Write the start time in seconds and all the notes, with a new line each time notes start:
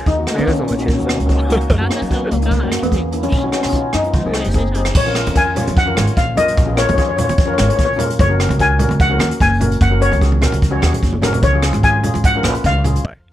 0.06 D#2 D#4, kick, closed hi-hat
0.17 A#3 D#4 F#4
0.25 A#3 D#4 F#4, cross-stick, closed hi-hat
0.38 D#3 B3, closed hi-hat
0.46 A#3 C#4 D#4 G#4, kick, closed hi-hat
0.56 C#4
0.64 C#4, closed hi-hat
0.69 A#1 C#4
0.77 A#3 C#4 D#4 F#4, closed hi-hat
0.86 C#4, kick, closed hi-hat
0.94 A#3 C#4 D#4
0.99 D#2 C#4 F#4
1.06 A#3 C#4 D#4 F#4, cross-stick, closed hi-hat
1.18 C#2 C#4, closed hi-hat
1.26 A#3 C#4 D#4 F#4, kick, closed hi-hat
1.33 C#4
1.48 A#3 D#4 F#4, closed hi-hat
1.61 closed hi-hat
1.70 F#2, kick, closed hi-hat
1.79 A#3 C#4 F#4
1.89 A#3 C#4 D#4, cross-stick, closed hi-hat
2.02 F#3, closed hi-hat
2.09 A#3 C#4 F#4, kick, closed hi-hat
2.31 C#2 A#3, closed hi-hat
2.38 A#3 C#4 D#4, closed hi-hat
2.46 A#3
2.51 A#3, kick, closed hi-hat
2.61 F#2 A#3 C#4 F#4
2.70 A#3 C#4 F#4, cross-stick, closed hi-hat
2.82 E2 B3, closed hi-hat
2.91 A#3 C#4 G#4, kick, closed hi-hat
3.11 A#3 C#4 E4, closed hi-hat
3.23 C#4, closed hi-hat
3.29 B1 C#4, kick, closed hi-hat
3.38 C#4
3.42 B3 C#4 D#4 F#4
3.52 B3 C#4 D#4 F#4, cross-stick, closed hi-hat
3.61 B2 C#4, cross-stick, closed hi-hat
3.69 B3 C#4 D#4, kick, closed hi-hat
3.74 C#4 F4
3.93 F#2 D#4, cross-stick, closed hi-hat
4.03 B3 D#4 F4, closed hi-hat
4.13 C2, kick, closed hi-hat
4.24 C2 C4 D#4 G#4
4.34 C4 D#4 G#4, cross-stick, closed hi-hat
4.44 F#1, closed hi-hat
4.53 C4 D#4 G#4, kick, closed hi-hat
4.74 C4 D#4 G#4, closed hi-hat
4.85 cross-stick, closed hi-hat
4.95 A#1 C#5, kick, crash
5.05 C#4 F4 A#4
5.13 C#4 F4 A#4, cross-stick, closed hi-hat
5.26 F2, closed hi-hat, high conga
5.34 C#4 F4 A#4 G#5, kick, closed hi-hat
5.55 C#4 F4 C#5, closed hi-hat, low conga
5.67 F2, closed hi-hat, high conga
5.77 F#5, kick, closed hi-hat
5.86 C#4 F4 A#4
5.94 G#1 C#4 F4 C#5, cross-stick, closed hi-hat, high conga
6.07 closed hi-hat
6.17 A#1 F5, kick, closed hi-hat
6.35 C#4 F4 A#4 D#5, closed hi-hat, low conga
6.48 closed hi-hat
6.57 A#1, kick, closed hi-hat
6.66 C#4 F4 G#4
6.75 C#4 F4 A#4 C#5, cross-stick, closed hi-hat
6.87 F2 C#5, closed hi-hat, high conga
6.94 C#4 F4 C#5, kick, closed hi-hat
6.99 G#4 C#5
7.09 C#5
7.16 C#4 F4 C#5, closed hi-hat, low conga
7.24 C#5
7.29 F2 C#5, closed hi-hat, high conga
7.38 C#5, kick, closed hi-hat
7.46 C#4 F4 A#4 C#5
7.54 C#4 C#5
7.58 G#1 F4 A#4 C#5, cross-stick, closed hi-hat, high conga
7.69 C#5, closed hi-hat
7.76 A#1 C#5, kick, closed hi-hat
7.85 C#5
7.96 C#4 F4 A#4, closed hi-hat, low conga
8.10 closed hi-hat
8.19 F#1 C#5, kick, closed hi-hat
8.29 C#4 F#4 A#4
8.39 C#4 F#4 A#4, cross-stick, closed hi-hat
8.49 C#2, closed hi-hat, high conga
8.59 C#4 F#4 A#4 G#5, kick, closed hi-hat
8.78 C#4 F#4 A#4, closed hi-hat, low conga
8.89 C#2, closed hi-hat, high conga
9.00 F#5, kick, closed hi-hat
9.09 C#4 F#4 A#4
9.18 D#2 C#4 F#4 A#4, cross-stick, closed hi-hat, high conga
9.31 closed hi-hat
9.40 F#1 G#5, kick, closed hi-hat
9.60 C#4 F#4 A#4, closed hi-hat, low conga
9.72 closed hi-hat
9.81 F#1 F#5, kick, closed hi-hat
9.90 C#4 F#4 A#4
10.00 C#4 F#4 A#4 C#5, closed hi-hat
10.12 C#2, closed hi-hat, high conga
10.20 C#4 F#4 G#4, kick, closed hi-hat
10.32 high conga
10.41 C#4 F#4 A#4, cross-stick, closed hi-hat, high conga, low conga
10.52 C#2, closed hi-hat, high conga
10.62 kick, closed hi-hat
10.71 C#4 F#4 C#5
10.81 D#2 C#4 F#4 G#4, cross-stick, closed hi-hat, high conga
10.93 closed hi-hat, low conga
11.03 F#1, kick, closed hi-hat
11.13 high conga
11.22 C#4 F#4 A#4, cross-stick, closed hi-hat, low conga
11.33 closed hi-hat, low conga
11.42 C#2 C#5, kick, closed hi-hat
11.53 C#4 F4 G#4
11.62 C#4 F4 G#4, cross-stick, closed hi-hat
11.73 G#1, closed hi-hat, high conga
11.83 C#4 F4 G#4 G#5, kick, closed hi-hat
12.03 C#4 F4 G#4, closed hi-hat, low conga
12.14 G#1, closed hi-hat, high conga
12.24 F#5, kick, closed hi-hat
12.35 C#4 F4 A#4
12.43 A#1 C#4 F4 B4, cross-stick, closed hi-hat, high conga
12.54 closed hi-hat
12.64 C#2 F5, kick, closed hi-hat
12.84 C#4 F4 G#4, closed hi-hat, low conga
12.96 closed hi-hat